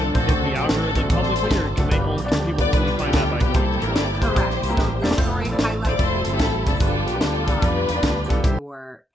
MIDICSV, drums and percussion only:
0, 0, Header, 1, 2, 480
1, 0, Start_track
1, 0, Tempo, 407886
1, 339, Time_signature, 4, 2, 24, 8
1, 10108, End_track
2, 0, Start_track
2, 0, Title_t, "Drums"
2, 174, Note_on_c, 9, 42, 66
2, 177, Note_on_c, 9, 36, 99
2, 292, Note_off_c, 9, 42, 0
2, 294, Note_off_c, 9, 36, 0
2, 339, Note_on_c, 9, 36, 122
2, 339, Note_on_c, 9, 42, 91
2, 457, Note_off_c, 9, 36, 0
2, 457, Note_off_c, 9, 42, 0
2, 654, Note_on_c, 9, 42, 72
2, 771, Note_off_c, 9, 42, 0
2, 814, Note_on_c, 9, 38, 118
2, 816, Note_on_c, 9, 42, 89
2, 932, Note_off_c, 9, 38, 0
2, 933, Note_off_c, 9, 42, 0
2, 1124, Note_on_c, 9, 36, 84
2, 1128, Note_on_c, 9, 42, 78
2, 1241, Note_off_c, 9, 36, 0
2, 1246, Note_off_c, 9, 42, 0
2, 1294, Note_on_c, 9, 36, 112
2, 1295, Note_on_c, 9, 42, 91
2, 1412, Note_off_c, 9, 36, 0
2, 1412, Note_off_c, 9, 42, 0
2, 1447, Note_on_c, 9, 38, 37
2, 1565, Note_off_c, 9, 38, 0
2, 1598, Note_on_c, 9, 42, 98
2, 1716, Note_off_c, 9, 42, 0
2, 1772, Note_on_c, 9, 42, 93
2, 1774, Note_on_c, 9, 36, 90
2, 1780, Note_on_c, 9, 38, 109
2, 1890, Note_off_c, 9, 42, 0
2, 1891, Note_off_c, 9, 36, 0
2, 1898, Note_off_c, 9, 38, 0
2, 2081, Note_on_c, 9, 38, 36
2, 2085, Note_on_c, 9, 42, 76
2, 2092, Note_on_c, 9, 36, 94
2, 2199, Note_off_c, 9, 38, 0
2, 2203, Note_off_c, 9, 42, 0
2, 2210, Note_off_c, 9, 36, 0
2, 2252, Note_on_c, 9, 42, 91
2, 2253, Note_on_c, 9, 36, 118
2, 2370, Note_off_c, 9, 42, 0
2, 2371, Note_off_c, 9, 36, 0
2, 2565, Note_on_c, 9, 42, 66
2, 2683, Note_off_c, 9, 42, 0
2, 2727, Note_on_c, 9, 38, 110
2, 2728, Note_on_c, 9, 42, 90
2, 2844, Note_off_c, 9, 38, 0
2, 2846, Note_off_c, 9, 42, 0
2, 3042, Note_on_c, 9, 36, 82
2, 3043, Note_on_c, 9, 42, 76
2, 3159, Note_off_c, 9, 36, 0
2, 3161, Note_off_c, 9, 42, 0
2, 3213, Note_on_c, 9, 36, 106
2, 3215, Note_on_c, 9, 42, 90
2, 3331, Note_off_c, 9, 36, 0
2, 3332, Note_off_c, 9, 42, 0
2, 3370, Note_on_c, 9, 38, 36
2, 3488, Note_off_c, 9, 38, 0
2, 3517, Note_on_c, 9, 42, 90
2, 3635, Note_off_c, 9, 42, 0
2, 3684, Note_on_c, 9, 42, 103
2, 3690, Note_on_c, 9, 36, 100
2, 3692, Note_on_c, 9, 38, 107
2, 3801, Note_off_c, 9, 42, 0
2, 3807, Note_off_c, 9, 36, 0
2, 3810, Note_off_c, 9, 38, 0
2, 4005, Note_on_c, 9, 42, 72
2, 4011, Note_on_c, 9, 36, 92
2, 4122, Note_off_c, 9, 42, 0
2, 4129, Note_off_c, 9, 36, 0
2, 4169, Note_on_c, 9, 42, 97
2, 4174, Note_on_c, 9, 36, 119
2, 4286, Note_off_c, 9, 42, 0
2, 4291, Note_off_c, 9, 36, 0
2, 4492, Note_on_c, 9, 42, 72
2, 4610, Note_off_c, 9, 42, 0
2, 4655, Note_on_c, 9, 38, 112
2, 4657, Note_on_c, 9, 42, 88
2, 4773, Note_off_c, 9, 38, 0
2, 4775, Note_off_c, 9, 42, 0
2, 4962, Note_on_c, 9, 36, 81
2, 4970, Note_on_c, 9, 42, 75
2, 5080, Note_off_c, 9, 36, 0
2, 5088, Note_off_c, 9, 42, 0
2, 5135, Note_on_c, 9, 36, 99
2, 5136, Note_on_c, 9, 42, 89
2, 5253, Note_off_c, 9, 36, 0
2, 5253, Note_off_c, 9, 42, 0
2, 5298, Note_on_c, 9, 38, 35
2, 5416, Note_off_c, 9, 38, 0
2, 5453, Note_on_c, 9, 42, 89
2, 5571, Note_off_c, 9, 42, 0
2, 5618, Note_on_c, 9, 36, 92
2, 5633, Note_on_c, 9, 38, 61
2, 5735, Note_off_c, 9, 36, 0
2, 5751, Note_off_c, 9, 38, 0
2, 5929, Note_on_c, 9, 38, 89
2, 6015, Note_off_c, 9, 38, 0
2, 6015, Note_on_c, 9, 38, 91
2, 6096, Note_on_c, 9, 36, 127
2, 6098, Note_on_c, 9, 55, 84
2, 6132, Note_off_c, 9, 38, 0
2, 6214, Note_off_c, 9, 36, 0
2, 6215, Note_off_c, 9, 55, 0
2, 6415, Note_on_c, 9, 42, 74
2, 6533, Note_off_c, 9, 42, 0
2, 6576, Note_on_c, 9, 38, 125
2, 6578, Note_on_c, 9, 42, 97
2, 6694, Note_off_c, 9, 38, 0
2, 6696, Note_off_c, 9, 42, 0
2, 6882, Note_on_c, 9, 36, 76
2, 6885, Note_on_c, 9, 42, 78
2, 6999, Note_off_c, 9, 36, 0
2, 7003, Note_off_c, 9, 42, 0
2, 7051, Note_on_c, 9, 36, 106
2, 7051, Note_on_c, 9, 42, 83
2, 7168, Note_off_c, 9, 42, 0
2, 7169, Note_off_c, 9, 36, 0
2, 7351, Note_on_c, 9, 42, 93
2, 7469, Note_off_c, 9, 42, 0
2, 7523, Note_on_c, 9, 42, 95
2, 7527, Note_on_c, 9, 36, 99
2, 7531, Note_on_c, 9, 38, 108
2, 7641, Note_off_c, 9, 42, 0
2, 7644, Note_off_c, 9, 36, 0
2, 7649, Note_off_c, 9, 38, 0
2, 7838, Note_on_c, 9, 38, 34
2, 7842, Note_on_c, 9, 42, 70
2, 7846, Note_on_c, 9, 36, 100
2, 7955, Note_off_c, 9, 38, 0
2, 7959, Note_off_c, 9, 42, 0
2, 7963, Note_off_c, 9, 36, 0
2, 8004, Note_on_c, 9, 42, 91
2, 8009, Note_on_c, 9, 36, 127
2, 8122, Note_off_c, 9, 42, 0
2, 8126, Note_off_c, 9, 36, 0
2, 8328, Note_on_c, 9, 42, 68
2, 8445, Note_off_c, 9, 42, 0
2, 8483, Note_on_c, 9, 38, 121
2, 8485, Note_on_c, 9, 42, 86
2, 8601, Note_off_c, 9, 38, 0
2, 8603, Note_off_c, 9, 42, 0
2, 8798, Note_on_c, 9, 36, 88
2, 8799, Note_on_c, 9, 42, 78
2, 8916, Note_off_c, 9, 36, 0
2, 8916, Note_off_c, 9, 42, 0
2, 8971, Note_on_c, 9, 42, 86
2, 8972, Note_on_c, 9, 36, 104
2, 9089, Note_off_c, 9, 36, 0
2, 9089, Note_off_c, 9, 42, 0
2, 9281, Note_on_c, 9, 42, 99
2, 9399, Note_off_c, 9, 42, 0
2, 9448, Note_on_c, 9, 42, 99
2, 9449, Note_on_c, 9, 36, 101
2, 9456, Note_on_c, 9, 38, 106
2, 9565, Note_off_c, 9, 42, 0
2, 9567, Note_off_c, 9, 36, 0
2, 9573, Note_off_c, 9, 38, 0
2, 9767, Note_on_c, 9, 38, 32
2, 9771, Note_on_c, 9, 36, 90
2, 9771, Note_on_c, 9, 42, 69
2, 9885, Note_off_c, 9, 38, 0
2, 9888, Note_off_c, 9, 42, 0
2, 9889, Note_off_c, 9, 36, 0
2, 9933, Note_on_c, 9, 36, 121
2, 9937, Note_on_c, 9, 42, 95
2, 10051, Note_off_c, 9, 36, 0
2, 10055, Note_off_c, 9, 42, 0
2, 10108, End_track
0, 0, End_of_file